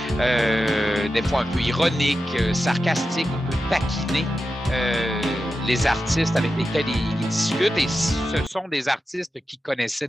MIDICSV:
0, 0, Header, 1, 6, 480
1, 0, Start_track
1, 0, Tempo, 570342
1, 1042, Time_signature, 4, 2, 24, 8
1, 7126, End_track
2, 0, Start_track
2, 0, Title_t, "Clean electric guitar"
2, 0, Program_c, 0, 27
2, 0, Note_on_c, 0, 57, 54
2, 0, Note_on_c, 0, 62, 61
2, 0, Note_on_c, 0, 65, 72
2, 196, Note_off_c, 0, 65, 0
2, 203, Note_off_c, 0, 62, 0
2, 206, Note_on_c, 0, 65, 66
2, 209, Note_off_c, 0, 57, 0
2, 214, Note_on_c, 0, 62, 59
2, 219, Note_on_c, 0, 57, 56
2, 326, Note_off_c, 0, 57, 0
2, 328, Note_on_c, 0, 50, 67
2, 334, Note_off_c, 0, 62, 0
2, 336, Note_off_c, 0, 65, 0
2, 336, Note_on_c, 0, 57, 71
2, 344, Note_on_c, 0, 62, 80
2, 347, Note_on_c, 0, 65, 83
2, 562, Note_off_c, 0, 50, 0
2, 570, Note_off_c, 0, 57, 0
2, 572, Note_on_c, 0, 50, 92
2, 573, Note_off_c, 0, 62, 0
2, 577, Note_off_c, 0, 65, 0
2, 580, Note_on_c, 0, 57, 94
2, 583, Note_on_c, 0, 62, 102
2, 587, Note_on_c, 0, 65, 105
2, 800, Note_off_c, 0, 50, 0
2, 803, Note_off_c, 0, 57, 0
2, 810, Note_off_c, 0, 65, 0
2, 810, Note_on_c, 0, 50, 75
2, 812, Note_off_c, 0, 62, 0
2, 813, Note_on_c, 0, 57, 77
2, 820, Note_on_c, 0, 65, 74
2, 822, Note_on_c, 0, 62, 73
2, 931, Note_off_c, 0, 65, 0
2, 941, Note_off_c, 0, 62, 0
2, 942, Note_on_c, 0, 65, 69
2, 944, Note_off_c, 0, 57, 0
2, 951, Note_on_c, 0, 62, 69
2, 954, Note_on_c, 0, 57, 65
2, 1032, Note_off_c, 0, 50, 0
2, 1038, Note_off_c, 0, 65, 0
2, 1042, Note_off_c, 0, 62, 0
2, 1044, Note_off_c, 0, 57, 0
2, 1049, Note_on_c, 0, 41, 82
2, 1051, Note_on_c, 0, 48, 85
2, 1051, Note_on_c, 0, 53, 80
2, 1054, Note_on_c, 0, 57, 93
2, 1060, Note_on_c, 0, 60, 94
2, 1062, Note_on_c, 0, 65, 96
2, 1277, Note_off_c, 0, 53, 0
2, 1287, Note_off_c, 0, 57, 0
2, 1287, Note_on_c, 0, 53, 71
2, 1294, Note_off_c, 0, 65, 0
2, 1297, Note_on_c, 0, 57, 68
2, 1299, Note_off_c, 0, 60, 0
2, 1303, Note_on_c, 0, 60, 78
2, 1304, Note_on_c, 0, 65, 78
2, 1388, Note_off_c, 0, 65, 0
2, 1398, Note_on_c, 0, 65, 73
2, 1404, Note_off_c, 0, 57, 0
2, 1406, Note_off_c, 0, 60, 0
2, 1410, Note_off_c, 0, 53, 0
2, 1410, Note_on_c, 0, 60, 63
2, 1414, Note_on_c, 0, 57, 72
2, 1421, Note_on_c, 0, 53, 62
2, 1508, Note_off_c, 0, 41, 0
2, 1514, Note_off_c, 0, 48, 0
2, 1518, Note_on_c, 0, 41, 97
2, 1521, Note_off_c, 0, 53, 0
2, 1523, Note_off_c, 0, 57, 0
2, 1524, Note_on_c, 0, 48, 94
2, 1528, Note_off_c, 0, 65, 0
2, 1531, Note_off_c, 0, 60, 0
2, 1531, Note_on_c, 0, 53, 105
2, 1533, Note_on_c, 0, 57, 91
2, 1534, Note_on_c, 0, 60, 106
2, 1538, Note_on_c, 0, 65, 103
2, 1627, Note_off_c, 0, 65, 0
2, 1638, Note_on_c, 0, 65, 76
2, 1641, Note_off_c, 0, 57, 0
2, 1642, Note_off_c, 0, 60, 0
2, 1645, Note_on_c, 0, 60, 64
2, 1648, Note_off_c, 0, 53, 0
2, 1651, Note_on_c, 0, 57, 65
2, 1658, Note_on_c, 0, 53, 55
2, 1755, Note_off_c, 0, 53, 0
2, 1756, Note_off_c, 0, 57, 0
2, 1760, Note_off_c, 0, 65, 0
2, 1766, Note_off_c, 0, 60, 0
2, 1879, Note_on_c, 0, 65, 73
2, 1881, Note_off_c, 0, 41, 0
2, 1882, Note_on_c, 0, 60, 63
2, 1884, Note_off_c, 0, 48, 0
2, 1887, Note_on_c, 0, 57, 62
2, 1891, Note_on_c, 0, 53, 55
2, 2108, Note_off_c, 0, 65, 0
2, 2118, Note_off_c, 0, 60, 0
2, 2118, Note_on_c, 0, 65, 65
2, 2126, Note_off_c, 0, 57, 0
2, 2128, Note_off_c, 0, 53, 0
2, 2128, Note_on_c, 0, 60, 66
2, 2136, Note_on_c, 0, 57, 55
2, 2138, Note_on_c, 0, 53, 57
2, 2229, Note_off_c, 0, 53, 0
2, 2234, Note_off_c, 0, 57, 0
2, 2239, Note_on_c, 0, 53, 71
2, 2243, Note_off_c, 0, 65, 0
2, 2244, Note_off_c, 0, 60, 0
2, 2244, Note_on_c, 0, 57, 67
2, 2253, Note_on_c, 0, 65, 77
2, 2254, Note_on_c, 0, 60, 74
2, 2468, Note_on_c, 0, 41, 91
2, 2470, Note_off_c, 0, 53, 0
2, 2471, Note_off_c, 0, 60, 0
2, 2476, Note_off_c, 0, 57, 0
2, 2477, Note_off_c, 0, 65, 0
2, 2478, Note_on_c, 0, 48, 94
2, 2480, Note_on_c, 0, 53, 90
2, 2481, Note_on_c, 0, 60, 104
2, 2486, Note_on_c, 0, 57, 95
2, 2487, Note_on_c, 0, 65, 95
2, 2707, Note_off_c, 0, 53, 0
2, 2717, Note_off_c, 0, 60, 0
2, 2717, Note_on_c, 0, 53, 75
2, 2718, Note_off_c, 0, 57, 0
2, 2720, Note_off_c, 0, 65, 0
2, 2727, Note_on_c, 0, 60, 83
2, 2728, Note_on_c, 0, 57, 76
2, 2730, Note_on_c, 0, 65, 88
2, 2828, Note_off_c, 0, 65, 0
2, 2833, Note_off_c, 0, 60, 0
2, 2835, Note_off_c, 0, 57, 0
2, 2838, Note_on_c, 0, 65, 78
2, 2843, Note_off_c, 0, 53, 0
2, 2843, Note_on_c, 0, 60, 68
2, 2845, Note_on_c, 0, 57, 66
2, 2853, Note_on_c, 0, 53, 63
2, 2941, Note_off_c, 0, 41, 0
2, 2946, Note_off_c, 0, 48, 0
2, 2946, Note_off_c, 0, 65, 0
2, 2948, Note_off_c, 0, 60, 0
2, 2949, Note_off_c, 0, 57, 0
2, 2953, Note_off_c, 0, 53, 0
2, 2959, Note_on_c, 0, 48, 82
2, 2963, Note_on_c, 0, 52, 86
2, 2965, Note_on_c, 0, 55, 91
2, 2971, Note_on_c, 0, 60, 91
2, 2971, Note_on_c, 0, 64, 103
2, 3203, Note_off_c, 0, 52, 0
2, 3206, Note_off_c, 0, 55, 0
2, 3206, Note_on_c, 0, 52, 81
2, 3209, Note_off_c, 0, 60, 0
2, 3216, Note_on_c, 0, 55, 82
2, 3219, Note_on_c, 0, 60, 82
2, 3220, Note_off_c, 0, 64, 0
2, 3223, Note_on_c, 0, 64, 79
2, 3315, Note_off_c, 0, 64, 0
2, 3318, Note_off_c, 0, 60, 0
2, 3319, Note_on_c, 0, 64, 68
2, 3323, Note_off_c, 0, 55, 0
2, 3328, Note_on_c, 0, 60, 64
2, 3333, Note_on_c, 0, 55, 52
2, 3431, Note_off_c, 0, 48, 0
2, 3440, Note_off_c, 0, 55, 0
2, 3441, Note_on_c, 0, 48, 97
2, 3442, Note_off_c, 0, 60, 0
2, 3443, Note_off_c, 0, 52, 0
2, 3446, Note_on_c, 0, 52, 99
2, 3451, Note_on_c, 0, 55, 100
2, 3452, Note_off_c, 0, 64, 0
2, 3452, Note_on_c, 0, 60, 107
2, 3456, Note_on_c, 0, 64, 99
2, 3552, Note_off_c, 0, 64, 0
2, 3555, Note_on_c, 0, 64, 73
2, 3556, Note_off_c, 0, 55, 0
2, 3557, Note_off_c, 0, 60, 0
2, 3566, Note_on_c, 0, 55, 63
2, 3567, Note_on_c, 0, 60, 61
2, 3685, Note_off_c, 0, 55, 0
2, 3691, Note_off_c, 0, 52, 0
2, 3691, Note_off_c, 0, 60, 0
2, 3698, Note_off_c, 0, 64, 0
2, 3797, Note_on_c, 0, 64, 68
2, 3802, Note_off_c, 0, 48, 0
2, 3807, Note_on_c, 0, 60, 67
2, 3815, Note_on_c, 0, 55, 52
2, 4017, Note_off_c, 0, 64, 0
2, 4026, Note_off_c, 0, 60, 0
2, 4027, Note_on_c, 0, 64, 71
2, 4033, Note_off_c, 0, 55, 0
2, 4036, Note_on_c, 0, 60, 57
2, 4043, Note_on_c, 0, 55, 51
2, 4143, Note_off_c, 0, 55, 0
2, 4152, Note_off_c, 0, 60, 0
2, 4153, Note_on_c, 0, 52, 69
2, 4153, Note_on_c, 0, 55, 65
2, 4159, Note_off_c, 0, 64, 0
2, 4162, Note_on_c, 0, 60, 66
2, 4169, Note_on_c, 0, 64, 76
2, 4397, Note_off_c, 0, 52, 0
2, 4401, Note_off_c, 0, 55, 0
2, 4402, Note_off_c, 0, 60, 0
2, 4404, Note_on_c, 0, 48, 94
2, 4407, Note_on_c, 0, 52, 95
2, 4409, Note_off_c, 0, 64, 0
2, 4411, Note_on_c, 0, 55, 81
2, 4412, Note_on_c, 0, 60, 100
2, 4419, Note_on_c, 0, 64, 98
2, 4635, Note_off_c, 0, 52, 0
2, 4635, Note_off_c, 0, 55, 0
2, 4639, Note_off_c, 0, 60, 0
2, 4645, Note_on_c, 0, 52, 77
2, 4645, Note_on_c, 0, 55, 82
2, 4647, Note_off_c, 0, 64, 0
2, 4650, Note_on_c, 0, 60, 69
2, 4657, Note_on_c, 0, 64, 88
2, 4762, Note_off_c, 0, 64, 0
2, 4771, Note_off_c, 0, 60, 0
2, 4772, Note_on_c, 0, 64, 75
2, 4773, Note_off_c, 0, 55, 0
2, 4783, Note_on_c, 0, 55, 67
2, 4869, Note_off_c, 0, 48, 0
2, 4870, Note_off_c, 0, 52, 0
2, 4873, Note_off_c, 0, 64, 0
2, 4878, Note_off_c, 0, 55, 0
2, 4887, Note_on_c, 0, 45, 86
2, 4889, Note_on_c, 0, 52, 87
2, 4892, Note_on_c, 0, 57, 94
2, 4895, Note_on_c, 0, 61, 95
2, 4904, Note_on_c, 0, 64, 86
2, 5116, Note_off_c, 0, 52, 0
2, 5126, Note_on_c, 0, 52, 70
2, 5127, Note_off_c, 0, 57, 0
2, 5130, Note_off_c, 0, 61, 0
2, 5131, Note_on_c, 0, 57, 77
2, 5133, Note_off_c, 0, 64, 0
2, 5140, Note_on_c, 0, 61, 70
2, 5144, Note_on_c, 0, 64, 75
2, 5241, Note_off_c, 0, 64, 0
2, 5251, Note_on_c, 0, 64, 68
2, 5255, Note_off_c, 0, 61, 0
2, 5262, Note_off_c, 0, 57, 0
2, 5265, Note_on_c, 0, 61, 63
2, 5266, Note_on_c, 0, 57, 62
2, 5364, Note_off_c, 0, 45, 0
2, 5365, Note_off_c, 0, 52, 0
2, 5371, Note_off_c, 0, 61, 0
2, 5374, Note_off_c, 0, 64, 0
2, 5374, Note_on_c, 0, 45, 100
2, 5375, Note_on_c, 0, 52, 89
2, 5379, Note_off_c, 0, 57, 0
2, 5381, Note_on_c, 0, 61, 90
2, 5382, Note_on_c, 0, 57, 100
2, 5384, Note_on_c, 0, 64, 96
2, 5485, Note_off_c, 0, 64, 0
2, 5495, Note_off_c, 0, 61, 0
2, 5495, Note_on_c, 0, 64, 68
2, 5506, Note_on_c, 0, 61, 62
2, 5508, Note_off_c, 0, 57, 0
2, 5512, Note_on_c, 0, 57, 57
2, 5603, Note_off_c, 0, 52, 0
2, 5605, Note_off_c, 0, 64, 0
2, 5608, Note_off_c, 0, 57, 0
2, 5609, Note_off_c, 0, 61, 0
2, 5728, Note_off_c, 0, 45, 0
2, 5737, Note_on_c, 0, 64, 77
2, 5749, Note_on_c, 0, 61, 60
2, 5751, Note_on_c, 0, 57, 56
2, 5969, Note_off_c, 0, 64, 0
2, 5978, Note_off_c, 0, 61, 0
2, 5979, Note_on_c, 0, 64, 61
2, 5988, Note_on_c, 0, 61, 60
2, 5993, Note_off_c, 0, 57, 0
2, 5996, Note_on_c, 0, 57, 60
2, 6086, Note_on_c, 0, 52, 63
2, 6088, Note_off_c, 0, 61, 0
2, 6089, Note_off_c, 0, 57, 0
2, 6093, Note_on_c, 0, 57, 73
2, 6095, Note_off_c, 0, 64, 0
2, 6099, Note_on_c, 0, 61, 78
2, 6105, Note_on_c, 0, 64, 80
2, 6338, Note_off_c, 0, 52, 0
2, 6340, Note_on_c, 0, 45, 79
2, 6343, Note_off_c, 0, 57, 0
2, 6343, Note_off_c, 0, 61, 0
2, 6345, Note_off_c, 0, 64, 0
2, 6347, Note_on_c, 0, 57, 92
2, 6348, Note_on_c, 0, 52, 95
2, 6353, Note_on_c, 0, 61, 106
2, 6355, Note_on_c, 0, 64, 89
2, 6554, Note_off_c, 0, 52, 0
2, 6564, Note_on_c, 0, 52, 61
2, 6565, Note_off_c, 0, 57, 0
2, 6567, Note_off_c, 0, 61, 0
2, 6569, Note_on_c, 0, 57, 76
2, 6574, Note_off_c, 0, 64, 0
2, 6577, Note_on_c, 0, 61, 76
2, 6584, Note_on_c, 0, 64, 76
2, 6682, Note_off_c, 0, 64, 0
2, 6692, Note_on_c, 0, 64, 71
2, 6694, Note_off_c, 0, 61, 0
2, 6703, Note_off_c, 0, 57, 0
2, 6704, Note_on_c, 0, 61, 68
2, 6707, Note_on_c, 0, 57, 59
2, 6789, Note_off_c, 0, 52, 0
2, 6792, Note_off_c, 0, 64, 0
2, 6797, Note_off_c, 0, 45, 0
2, 6798, Note_off_c, 0, 61, 0
2, 6815, Note_on_c, 0, 50, 86
2, 6820, Note_off_c, 0, 57, 0
2, 6823, Note_on_c, 0, 57, 97
2, 6829, Note_on_c, 0, 62, 87
2, 6832, Note_on_c, 0, 65, 93
2, 7046, Note_off_c, 0, 50, 0
2, 7052, Note_off_c, 0, 62, 0
2, 7056, Note_on_c, 0, 50, 77
2, 7059, Note_off_c, 0, 57, 0
2, 7062, Note_on_c, 0, 57, 76
2, 7062, Note_on_c, 0, 62, 83
2, 7070, Note_off_c, 0, 65, 0
2, 7073, Note_on_c, 0, 65, 82
2, 7126, Note_off_c, 0, 50, 0
2, 7126, Note_off_c, 0, 57, 0
2, 7126, Note_off_c, 0, 62, 0
2, 7126, Note_off_c, 0, 65, 0
2, 7126, End_track
3, 0, Start_track
3, 0, Title_t, "Distorted electric guitar"
3, 0, Program_c, 1, 30
3, 82, Note_on_c, 1, 50, 64
3, 88, Note_on_c, 1, 57, 74
3, 298, Note_off_c, 1, 50, 0
3, 301, Note_off_c, 1, 57, 0
3, 1285, Note_on_c, 1, 41, 72
3, 1286, Note_on_c, 1, 48, 83
3, 1500, Note_off_c, 1, 41, 0
3, 1500, Note_off_c, 1, 48, 0
3, 1746, Note_on_c, 1, 41, 83
3, 1752, Note_on_c, 1, 48, 101
3, 1759, Note_on_c, 1, 53, 92
3, 1980, Note_off_c, 1, 41, 0
3, 1983, Note_off_c, 1, 48, 0
3, 1986, Note_off_c, 1, 53, 0
3, 1996, Note_on_c, 1, 41, 79
3, 2002, Note_on_c, 1, 48, 81
3, 2215, Note_off_c, 1, 41, 0
3, 2218, Note_off_c, 1, 48, 0
3, 2237, Note_on_c, 1, 41, 59
3, 2243, Note_on_c, 1, 48, 58
3, 2456, Note_off_c, 1, 41, 0
3, 2459, Note_off_c, 1, 48, 0
3, 2724, Note_on_c, 1, 48, 69
3, 2725, Note_on_c, 1, 41, 61
3, 2940, Note_off_c, 1, 41, 0
3, 2940, Note_off_c, 1, 48, 0
3, 3200, Note_on_c, 1, 48, 69
3, 3417, Note_off_c, 1, 48, 0
3, 3684, Note_on_c, 1, 48, 86
3, 3688, Note_on_c, 1, 55, 84
3, 3693, Note_on_c, 1, 60, 106
3, 3909, Note_off_c, 1, 48, 0
3, 3911, Note_off_c, 1, 55, 0
3, 3913, Note_off_c, 1, 60, 0
3, 3931, Note_on_c, 1, 48, 62
3, 3933, Note_on_c, 1, 55, 88
3, 4143, Note_off_c, 1, 48, 0
3, 4144, Note_off_c, 1, 55, 0
3, 4167, Note_on_c, 1, 48, 54
3, 4381, Note_off_c, 1, 48, 0
3, 4642, Note_on_c, 1, 48, 62
3, 4858, Note_off_c, 1, 48, 0
3, 5106, Note_on_c, 1, 45, 67
3, 5330, Note_off_c, 1, 45, 0
3, 5582, Note_on_c, 1, 45, 94
3, 5583, Note_on_c, 1, 52, 84
3, 5586, Note_on_c, 1, 57, 109
3, 5816, Note_off_c, 1, 45, 0
3, 5818, Note_off_c, 1, 52, 0
3, 5820, Note_off_c, 1, 57, 0
3, 5826, Note_on_c, 1, 45, 72
3, 5829, Note_on_c, 1, 52, 79
3, 6050, Note_off_c, 1, 45, 0
3, 6052, Note_off_c, 1, 52, 0
3, 6076, Note_on_c, 1, 45, 51
3, 6295, Note_off_c, 1, 45, 0
3, 6565, Note_on_c, 1, 45, 65
3, 6779, Note_off_c, 1, 45, 0
3, 7126, End_track
4, 0, Start_track
4, 0, Title_t, "Picked electric bass"
4, 0, Program_c, 2, 34
4, 87, Note_on_c, 2, 38, 98
4, 1011, Note_off_c, 2, 38, 0
4, 1050, Note_on_c, 2, 41, 97
4, 1265, Note_off_c, 2, 41, 0
4, 1289, Note_on_c, 2, 41, 81
4, 1972, Note_off_c, 2, 41, 0
4, 2008, Note_on_c, 2, 53, 105
4, 2741, Note_on_c, 2, 38, 76
4, 2754, Note_off_c, 2, 53, 0
4, 2951, Note_off_c, 2, 38, 0
4, 2965, Note_on_c, 2, 36, 89
4, 3182, Note_off_c, 2, 36, 0
4, 3211, Note_on_c, 2, 36, 93
4, 3893, Note_off_c, 2, 36, 0
4, 3923, Note_on_c, 2, 36, 99
4, 4849, Note_off_c, 2, 36, 0
4, 4884, Note_on_c, 2, 33, 88
4, 5102, Note_off_c, 2, 33, 0
4, 5120, Note_on_c, 2, 33, 84
4, 5807, Note_off_c, 2, 33, 0
4, 5842, Note_on_c, 2, 45, 99
4, 6547, Note_on_c, 2, 30, 81
4, 6559, Note_off_c, 2, 45, 0
4, 6772, Note_off_c, 2, 30, 0
4, 6805, Note_on_c, 2, 38, 86
4, 7022, Note_off_c, 2, 38, 0
4, 7040, Note_on_c, 2, 38, 81
4, 7126, Note_off_c, 2, 38, 0
4, 7126, End_track
5, 0, Start_track
5, 0, Title_t, "Muted clean electric guitar strokes"
5, 1766, Note_on_c, 9, 29, 46
5, 1850, Note_off_c, 9, 29, 0
5, 3695, Note_on_c, 9, 29, 45
5, 3779, Note_off_c, 9, 29, 0
5, 5611, Note_on_c, 9, 29, 42
5, 5695, Note_off_c, 9, 29, 0
5, 7126, End_track
6, 0, Start_track
6, 0, Title_t, "Drums"
6, 75, Note_on_c, 9, 42, 80
6, 83, Note_on_c, 9, 36, 89
6, 159, Note_off_c, 9, 42, 0
6, 167, Note_off_c, 9, 36, 0
6, 325, Note_on_c, 9, 42, 62
6, 409, Note_off_c, 9, 42, 0
6, 569, Note_on_c, 9, 42, 73
6, 574, Note_on_c, 9, 38, 101
6, 653, Note_off_c, 9, 42, 0
6, 658, Note_off_c, 9, 38, 0
6, 808, Note_on_c, 9, 42, 56
6, 892, Note_off_c, 9, 42, 0
6, 1050, Note_on_c, 9, 36, 98
6, 1054, Note_on_c, 9, 42, 75
6, 1134, Note_off_c, 9, 36, 0
6, 1138, Note_off_c, 9, 42, 0
6, 1290, Note_on_c, 9, 36, 86
6, 1290, Note_on_c, 9, 42, 59
6, 1374, Note_off_c, 9, 36, 0
6, 1374, Note_off_c, 9, 42, 0
6, 1533, Note_on_c, 9, 42, 79
6, 1538, Note_on_c, 9, 38, 98
6, 1617, Note_off_c, 9, 42, 0
6, 1623, Note_off_c, 9, 38, 0
6, 1775, Note_on_c, 9, 42, 58
6, 1859, Note_off_c, 9, 42, 0
6, 2007, Note_on_c, 9, 42, 85
6, 2010, Note_on_c, 9, 36, 100
6, 2091, Note_off_c, 9, 42, 0
6, 2094, Note_off_c, 9, 36, 0
6, 2247, Note_on_c, 9, 42, 65
6, 2331, Note_off_c, 9, 42, 0
6, 2490, Note_on_c, 9, 42, 87
6, 2495, Note_on_c, 9, 38, 109
6, 2574, Note_off_c, 9, 42, 0
6, 2579, Note_off_c, 9, 38, 0
6, 2728, Note_on_c, 9, 42, 50
6, 2733, Note_on_c, 9, 38, 26
6, 2812, Note_off_c, 9, 42, 0
6, 2817, Note_off_c, 9, 38, 0
6, 2959, Note_on_c, 9, 42, 87
6, 2964, Note_on_c, 9, 36, 106
6, 3043, Note_off_c, 9, 42, 0
6, 3048, Note_off_c, 9, 36, 0
6, 3204, Note_on_c, 9, 36, 85
6, 3205, Note_on_c, 9, 42, 63
6, 3289, Note_off_c, 9, 36, 0
6, 3289, Note_off_c, 9, 42, 0
6, 3438, Note_on_c, 9, 42, 84
6, 3443, Note_on_c, 9, 38, 108
6, 3522, Note_off_c, 9, 42, 0
6, 3527, Note_off_c, 9, 38, 0
6, 3684, Note_on_c, 9, 42, 64
6, 3768, Note_off_c, 9, 42, 0
6, 3915, Note_on_c, 9, 42, 80
6, 3919, Note_on_c, 9, 36, 95
6, 3999, Note_off_c, 9, 42, 0
6, 4003, Note_off_c, 9, 36, 0
6, 4156, Note_on_c, 9, 42, 65
6, 4240, Note_off_c, 9, 42, 0
6, 4399, Note_on_c, 9, 42, 68
6, 4405, Note_on_c, 9, 38, 113
6, 4484, Note_off_c, 9, 42, 0
6, 4489, Note_off_c, 9, 38, 0
6, 4641, Note_on_c, 9, 42, 52
6, 4725, Note_off_c, 9, 42, 0
6, 4878, Note_on_c, 9, 42, 78
6, 4879, Note_on_c, 9, 36, 106
6, 4962, Note_off_c, 9, 42, 0
6, 4964, Note_off_c, 9, 36, 0
6, 5119, Note_on_c, 9, 42, 59
6, 5120, Note_on_c, 9, 36, 86
6, 5204, Note_off_c, 9, 36, 0
6, 5204, Note_off_c, 9, 42, 0
6, 5354, Note_on_c, 9, 42, 77
6, 5359, Note_on_c, 9, 38, 112
6, 5438, Note_off_c, 9, 42, 0
6, 5443, Note_off_c, 9, 38, 0
6, 5598, Note_on_c, 9, 42, 56
6, 5682, Note_off_c, 9, 42, 0
6, 5840, Note_on_c, 9, 42, 76
6, 5841, Note_on_c, 9, 36, 102
6, 5925, Note_off_c, 9, 36, 0
6, 5925, Note_off_c, 9, 42, 0
6, 6078, Note_on_c, 9, 42, 61
6, 6163, Note_off_c, 9, 42, 0
6, 6321, Note_on_c, 9, 42, 80
6, 6326, Note_on_c, 9, 38, 98
6, 6405, Note_off_c, 9, 42, 0
6, 6410, Note_off_c, 9, 38, 0
6, 6562, Note_on_c, 9, 42, 60
6, 6646, Note_off_c, 9, 42, 0
6, 6800, Note_on_c, 9, 42, 82
6, 6801, Note_on_c, 9, 36, 107
6, 6884, Note_off_c, 9, 42, 0
6, 6885, Note_off_c, 9, 36, 0
6, 7040, Note_on_c, 9, 42, 69
6, 7042, Note_on_c, 9, 36, 83
6, 7124, Note_off_c, 9, 42, 0
6, 7126, Note_off_c, 9, 36, 0
6, 7126, End_track
0, 0, End_of_file